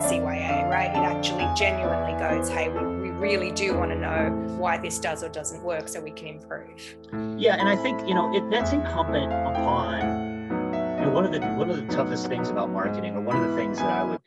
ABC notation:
X:1
M:3/4
L:1/8
Q:1/4=126
K:Am
V:1 name="Grand piano"
d2 f g a2 | ^g e d2 c B | A2 d2 B2 | A6- |
A4 z2 | z2 b2 a2 | e3 f g2 | ^f3 e ^d2 |
^f6 | z2 b2 ^g2 |]
V:2 name="Grand piano"
F,,2 [D,DA]2 [D,DA]2 | E,,2 [E,B,E]2 [E,B,E]2 | F,,2 [A,D]2 [E,,E,^G,D]2 | [A,,E,A,C]6- |
[A,,E,A,C]6 | A,,2 [A,CE]2 [A,CE]2 | E,,2 [A,CE]2 [A,CE]2 | A,,2 [^F,B,^D]2 [F,B,D]2 |
A,,2 [^F,B,^D]2 [F,B,D]2 | ^G,,2 [E,B,E]2 [E,B,E]2 |]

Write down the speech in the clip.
cya right? It actually genuinely goes hey we, we really do want to know why this does or doesn't work so we can improve. Yeah and i think you know it, that's incumbent upon you know one of the one of the toughest things about marketing or one of the things that i would